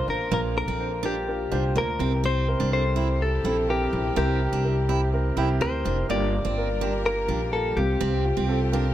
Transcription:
Already playing: A#2 A#3 D4 F4 G4 A4 A#4 C5
0.07 A1 D4 F4 A#4 C5
0.32 A#1 A#2 A#3 D4 F4 A#4
0.56 D4 F4 A4 A#4
0.68 A#1 C4
0.80 D4 F4 C5
1.03 D4 F4 G4 A#4
1.27 D4 F4 A#4
1.51 C2 D4 F4 C5
1.76 D2 A#3 D4 F4 A#4
1.99 C2 C3 C4 E4 G4
2.24 C4 C5
2.47 C4 E4 A#4
2.60 C2 D4
2.71 C4 E4 A4 C5
2.96 C4 E4 G4
3.20 C4 E4 G4 A4
3.44 A#1 C4 E4 A4
3.68 C4 E4 G4 A#4
3.93 A#1 C3 C4 E4 G4
4.16 C2 C4 E4 G4 A#4
4.40 C4 E4 G4
4.52 C2 D4
4.64 C4 E4 A#4
4.88 C4 E4 G4
5.13 C4 E4 A#4
5.37 C2 C4 E4 G4
5.60 D2 C4 E4 A#4 C5
5.84 F1 C4 D4 E4 A#4
6.09 G1 G2 G3 A#3 D4 F4 G4 A#4 D5
6.33 A#3 F4 G4
6.45 G1 C4
6.58 A#3 F4 A#4
6.81 A#3 D4 F4 G4
7.05 A#3 F4 A#4
7.28 A#1 A#3 D4 F4 G4
7.53 A#3 F4 A4 A#4
7.76 C2 C3 C4 F4 G4
8.01 C2 C4
8.24 C4 F4 G4
8.37 C2 C4
8.48 C4 F4 A4
8.72 C4 D4 F4 A#4

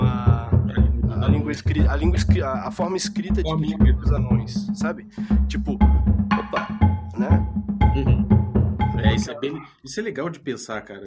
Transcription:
0.01 taiko low-mid, taiko mid, taiko high
0.14 taiko high
0.26 taiko low-mid, taiko mid, taiko high
0.52 taiko low-mid, taiko mid, taiko high
0.65 taiko high
0.77 taiko, taiko low-mid, taiko mid, taiko high
1.02 taiko low-mid, taiko mid, taiko high
1.15 taiko low-mid, taiko mid, taiko high
1.28 taiko low-mid, taiko mid, taiko high
1.65 taiko low-mid, taiko mid
1.78 taiko, taiko low-mid, taiko high
2.03 taiko, taiko low-mid, taiko high
2.16 taiko low-mid, taiko high
2.29 taiko low-mid, taiko high
2.54 taiko high
2.66 taiko high
2.79 taiko high
3.05 taiko high
3.17 taiko high
3.30 taiko, taiko high
3.55 taiko high
3.67 taiko high
3.80 taiko, taiko mid, taiko high
4.05 taiko, taiko mid, taiko high
4.17 taiko mid, taiko high
4.31 taiko mid, taiko high
4.56 taiko high
4.68 taiko high
4.81 taiko high
5.18 taiko high
5.31 taiko, taiko high
5.56 taiko high
5.68 taiko high
5.81 taiko, taiko low-mid, taiko high, high woodblock
5.94 taiko low-mid
6.06 taiko, taiko low-mid, taiko high
6.19 taiko high
6.31 taiko rim, taiko high, high woodblock
6.56 taiko rim, taiko high
6.69 taiko high
6.81 taiko low-mid, taiko high, high woodblock
7.19 taiko high
7.31 taiko, taiko low-mid, taiko high, high woodblock
7.56 taiko high
7.68 taiko high
7.81 taiko, taiko low-mid, taiko mid, taiko high, high woodblock
8.06 taiko, taiko low-mid, taiko mid, taiko high
8.19 taiko high
8.30 taiko low-mid, taiko mid, taiko high, high woodblock
8.55 taiko low-mid, taiko mid, taiko high
8.67 taiko high
8.79 taiko low-mid, taiko mid, taiko high, high woodblock
8.94 taiko low-mid, taiko mid
9.04 taiko low-mid, taiko mid, taiko high, high woodblock
9.17 taiko high

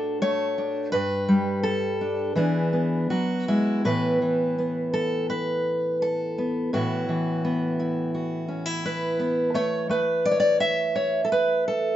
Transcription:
Already playing: A2 A3 D4 F#4 A4
0.22 A3 C#5
0.58 D4
0.92 G2 B4
1.28 G3
1.63 A4
2.01 D4
2.35 E3 B3 D4 G#4
2.73 B3
3.10 F#3 F#4
3.48 G#3 E4
3.85 A2 E3 B3 E4 B4
4.22 E3
4.58 B3
4.94 A4
5.30 B4
6.02 A4
6.38 B3
6.73 A2 E3 B3 E4 F#4
7.09 E3
7.45 B3
7.80 E4
8.14 F#4
8.48 C#4
8.66 E4
8.86 B4
9.19 B3
9.54 A3 C#5
9.89 A3 B4
10.26 D5
10.31 C#5
10.40 D5
10.60 E5
10.96 C#5
11.25 A4
11.32 B4
11.68 A4

